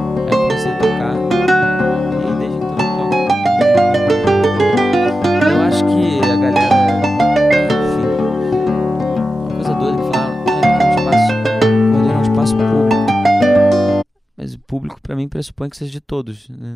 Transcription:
Already playing: D2 D3 F#3 D4 F#4
0.16 C4
0.31 D2 C5
0.50 A4
0.65 F#4
0.80 D2 F#3 A4
1.15 C4
1.30 D2 F4
1.48 F#4
1.62 F#3
1.79 D2 C4
2.12 C4
2.28 D2
2.61 F#4
2.77 D2 F#3 A5
3.11 C4 G#5
3.27 G2 G5
3.45 F5
3.59 B3 D5
3.74 G2 F4 F5
3.94 D5
4.07 D4 A4
4.23 G2 G4
4.44 A4
4.56 F4 G#4
4.72 G2 B3
4.77 G4
4.93 F4
5.05 D4
5.21 G2 F4
5.41 F4
5.55 B3
5.71 G2 D4
6.03 D4
6.19 G2 A5
6.52 D4 G#5
6.60 F4
6.70 G2 B3 G5
6.88 F5
7.02 D4 A5
7.19 D2 F5
7.36 D5
7.52 F#3 C5
7.69 D2 F#4 A4
8.03 C4
8.19 D2
8.52 F#4
8.67 D2 F#3
9.00 C4
9.16 D2
9.50 F#3
9.65 D2 F#4
9.98 C4
10.13 D2 A5
10.46 F#4 A5
10.63 D2 F#3 F5
10.80 F5
10.96 C4 A5
11.12 A2 F5
11.29 C5
11.45 A3 C5
11.61 A2 G4 A4
11.94 C#4
12.09 A2
12.42 G4
12.59 A2 A3
12.91 C#4 A5
13.07 G2 G5
13.25 F5
13.40 B3 D5
13.55 G2 D4
13.71 F4
13.88 D4

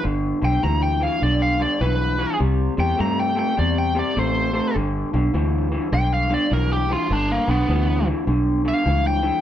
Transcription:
0.04 G1 G2 D3
0.42 B1 G2 D3 G5
0.63 D2 G2 E3 A#5
0.82 G5
1.00 G2 E3 F5
1.21 B1 G2 D3 D5
1.42 F5
1.59 G2 D3 D5
1.81 B1 G2 E3 B4
2.19 G2 E3
2.40 C2 C3 G3
2.77 E2 C3 G3 G5
2.98 G2 C3 A3 A#5
3.20 G5
3.35 C3 A3 G5
3.57 E2 C3 G3 D5
3.78 G5
3.95 C3 G3 D5
4.16 A1 C3 A3 C5
4.53 C3 A3
4.75 G1 G2 D3
5.13 B1 G2 D3
5.34 D2 G2 E3
5.72 G2 E3
5.92 B1 G2 D3 G5
6.14 F5
6.30 G2 D3
6.34 D5
6.50 B1 G2 E3 A#4
6.73 G4
6.89 G2 E3 F4
7.10 G1 G2 D3 D4
7.32 A#3
7.48 B1 G2 D3 B3
7.68 D2 G2 E3
8.07 G2 E3
8.27 B1 G2 D3
8.65 G2 D3 F5
8.85 C#2 G2 E3
9.07 G5
9.23 G2 E3

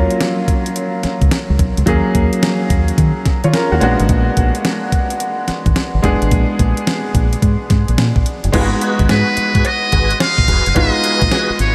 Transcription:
Already playing: F#3 A#3 C#4 F4
0.11 closed hi-hat
0.21 snare, closed hi-hat
0.48 kick, closed hi-hat
0.66 closed hi-hat
0.76 closed hi-hat
1.03 muted fingered electric bass stroke, snare, closed hi-hat
1.21 C#2, kick, closed hi-hat
1.31 snare, closed hi-hat
1.50 C#2
1.59 B1, kick, closed hi-hat
1.77 C#2, closed hi-hat
1.86 D#2 F#3 A#3 C#4 G#4, kick, closed hi-hat
2.15 D#2, kick, closed hi-hat
2.33 closed hi-hat
2.43 snare, closed hi-hat
2.70 D#2, kick, closed hi-hat
2.88 closed hi-hat
2.98 D#3, kick, closed hi-hat
3.25 muted fingered electric bass stroke, kick, snare, closed hi-hat
3.44 D#3 F4 C#5, closed hi-hat
3.54 C#4 A#4, snare, closed hi-hat
3.72 D#2 A#3 F#4
3.80 A#1 G#3 B3 D4 F#4, closed hi-hat
4.00 G#1, closed hi-hat
4.09 A#1, kick, closed hi-hat
4.37 A#1, kick, closed hi-hat
4.55 closed hi-hat
4.65 snare, closed hi-hat
4.92 kick, closed hi-hat
5.10 closed hi-hat
5.20 closed hi-hat
5.48 muted fingered electric bass stroke, snare, closed hi-hat
5.66 G#1, kick, closed hi-hat
5.76 snare, closed hi-hat
5.95 G#1
6.02 F#1 G#3 B3 D4 G#4, kick, closed hi-hat
6.22 G#1, closed hi-hat
6.31 A#1, kick, closed hi-hat
6.59 A#1, kick, closed hi-hat
6.77 closed hi-hat
6.87 snare, closed hi-hat
7.15 A#1, kick, closed hi-hat
7.33 closed hi-hat
7.42 G#2, kick, closed hi-hat
7.70 G#2, kick, snare, closed hi-hat
7.88 A#1, closed hi-hat
7.98 A#2, snare, closed hi-hat
8.16 A#1, kick
8.26 closed hi-hat
8.44 F#1, closed hi-hat
8.52 G#1 G#3 B3 D#4 F4 F#4 G#4 B4, kick, closed hi-hat, crash, cowbell
8.61 F#4
8.81 F#4 G#4 B4, closed hi-hat
8.99 G#1, kick, closed hi-hat
9.09 G#2 F#4 G#4 B4, snare, closed hi-hat, cowbell
9.37 muted fingered electric bass stroke, closed hi-hat
9.55 G#2 F#4 G#4 B4, kick, closed hi-hat
9.65 D#5, closed hi-hat, cowbell
9.92 G#1 F#4 G#4 B4, kick, closed hi-hat
10.11 closed hi-hat
10.20 F5, snare, closed hi-hat, cowbell
10.38 A#1, kick
10.48 F1 F#4 G#4 B4, kick, closed hi-hat
10.66 F#1, closed hi-hat
10.75 G#1 G#3 B3 D#4 F4 F#4 G#4 B4 D#5, kick, closed hi-hat, cowbell
11.03 F#4 G#4 B4, closed hi-hat
11.22 A#1, kick, closed hi-hat
11.31 F#4 G#4 B4, snare, closed hi-hat, cowbell
11.50 muted fingered electric bass stroke
11.59 G#1 C#5, closed hi-hat

